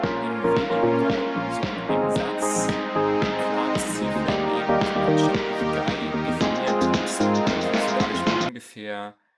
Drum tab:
SH |----------------|----------------|----------------|xxxxxxxxxxxxxxxx|
SD |o---o---o---o---|o---o---o---o---|o---o---o---o---|o---o---o-o-o-o-|
BD |o---o---o---o---|o---o---o---o---|o---o---o---o---|o---o---o---o---|